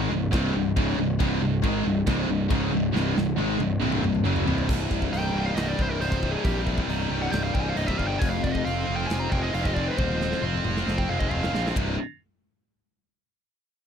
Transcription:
Already playing: G#3
0.10 C1 C2 G2
0.32 C1 C2 G2 C3, kick, snare, china
0.54 C1 C2 G2
0.76 C#1 C#2 G#2 C#3, kick, china
0.97 C1 C2 G2
1.19 C1 C2 G2 C3, kick, china
1.40 C1 C2 G2
1.62 G#1 G#2 D#3 G#3, kick, china
1.85 C1 C2 G2
2.07 C1 C2 G2 C3, kick, snare, china
2.28 C1 C2 G2
2.50 C#1 C#2 G#2 C#3, kick, china
2.72 C1 C2 G2
2.94 C1 C2 G2 C3, snare
3.16 C1 C2 G2, snare
3.37 G#1 G#2 D#3 G#3, high tom
3.59 C1 C2 G2, high tom
3.81 C1 C2 G2 C3, mid tom
3.92 mid tom
4.03 C1 C2 G2, mid tom
4.15 mid tom
4.25 F#1 F#2 C#3 F#3, mid tom
4.36 floor tom
4.46 C1 C2 G2 C3, floor tom
4.58 floor tom
4.69 C1 C2, kick, crash
4.91 C1, kick
5.02 kick
5.11 C1 G3 D#4 G5, open hi-hat
5.33 C1 G2 G3
5.45 F5
5.55 C1 G2 G3 D#5, snare, open hi-hat
5.69 D5
5.78 C1 C3 C5, kick
5.91 A#4
6.00 C1 G3 D#4 C5, open hi-hat
6.12 kick
6.22 G2 G3, kick
6.32 G#4
6.44 A#1 C2 G4, kick, open hi-hat
6.67 kick
6.78 kick
6.88 C1 G3 D#4, open hi-hat
7.09 C1 G2 G3
7.22 F#5
7.31 C1 G2 G3 G5, snare, open hi-hat
7.43 F5
7.54 C1 C3 G5, kick
7.60 G#5
7.69 F5
7.76 C1 G3 D#4 D#5, open hi-hat
7.87 E5, kick
7.98 G1 G2 G3 F5, kick
8.07 G5
8.19 F1 F2 G#5, kick, open hi-hat
8.30 F5
8.43 F1 D5, kick
8.52 D#5, kick
8.64 F1 C4 F4 F5, open hi-hat
8.87 F1 F3 C4
8.96 G5
9.07 F1 F3 C4 G#5, open hi-hat
9.11 snare
9.20 A#5
9.30 F1 G#3 G5, kick
9.42 D#5
9.53 F1 C4 F4 F5, open hi-hat
9.63 D#5, kick
9.73 F3 C4 D5, kick
9.88 B4
9.98 D#1 F2 C5, kick, high tom
10.09 high tom
10.21 snare
10.32 snare
10.42 F1 C4 F4, mid tom
10.53 mid tom
10.65 F1 F3 C4, mid tom
10.77 snare
10.86 F1 F3 C4, snare
10.98 G5, kick
11.09 F1 G#3 F5, mid tom
11.19 D#5, kick
11.31 F1 C4 F4 F5, floor tom
11.43 snare
11.53 A#1 F3 C4, snare
11.67 snare
11.76 C1 C2 G2 C3, kick, ride bell

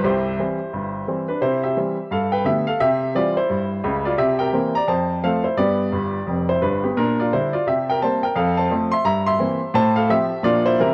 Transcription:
0.04 C2 C3 E4 G4 C5
0.39 E3 G3 C4
0.73 G1 G2
1.08 E3 G3 C4
1.28 D4 B4
1.41 C3 E4 C5
1.63 G4 E5
1.77 E3 G3 C4
2.11 G2 A4 F5
2.32 B4 G5
2.45 D3 A3 B3 G4 E5
2.67 A4 F5
2.81 C3 G4 E5
3.15 E3 G3 C4 F4 D5
3.37 E4 C5
3.50 G2
3.84 C#2 C#3
4.05 F4 D5
4.18 C3 G4 E5
4.39 A#4 G5
4.53 E3 A#3 C4
4.75 D5 A#5
4.87 F2 C5 A5
5.23 F3 A3 C4 A4 F5
5.44 E4 C5
5.57 G2 B3 G4 D5
5.92 G1 G2
6.27 F1 F2
6.49 E4 C5
6.61 G1 G2 D4 B4
6.83 B3 G4
6.97 A#2 D4 A#4
7.20 F4 D5
7.33 D3 G3 D4 E4 C5
7.53 F4 D5
7.67 C3 G4 E5
7.90 A#4 G5
8.02 G3 A#3 C4 C5 A5
8.23 A#4 G5
8.36 F2 A4 F5
8.57 C5 A5
8.71 F3 A3 C4
8.92 E5 C6
9.05 G2 E5 A#5
9.27 E5 C6
9.39 E3 A#3 C4
9.74 A2 C5 A5
9.96 A4 F5
10.10 F3 C4 G4 E5
10.43 A#2 F3 A#3 D4 F4 D5
10.66 E4 C5
10.79 C3 E3 G3 C4 E4 A#4

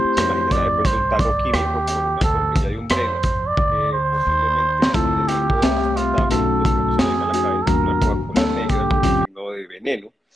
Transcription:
Already playing: A3 C4 E4 G4 C5
0.04 muted upright bass stroke
0.17 F2, cross-stick, closed hi-hat
0.51 D5, kick, closed hi-hat
0.85 C2 C5, kick, closed hi-hat
1.19 D5, kick, closed hi-hat
1.54 D#2 G4, cross-stick, closed hi-hat
1.87 closed hi-hat
2.21 D2 A4, kick, closed hi-hat
2.56 kick, closed hi-hat
2.77 muted upright bass stroke
2.90 F2 C5, cross-stick, closed hi-hat
3.23 kick, closed hi-hat
3.47 D5
3.57 D2, kick
3.93 C5
4.27 D#2
4.82 snare
4.93 D2 A3 C4 E4 F4 A4, kick, closed hi-hat
5.28 G4, closed hi-hat
5.50 muted upright bass stroke, kick
5.62 C2 A3 C4 G4 E5, snare, closed hi-hat
5.96 F4, closed hi-hat
6.18 kick
6.29 B1 A3 C#4 D#4 F#4 A4, closed hi-hat
6.65 kick, closed hi-hat
6.99 F2 G#4, snare, closed hi-hat
7.32 A3 C#4 D#4 F#4, closed hi-hat
7.62 G3 A4
7.67 E2 A#3 D4 F#4 A#4, kick, closed hi-hat
8.02 kick, closed hi-hat
8.23 muted upright bass stroke
8.34 D2 G3 A#3 D4 A4, snare, closed hi-hat
8.69 G4, kick, closed hi-hat
8.91 kick
9.02 D#2 G3 C4 C#4 F4, kick, closed hi-hat

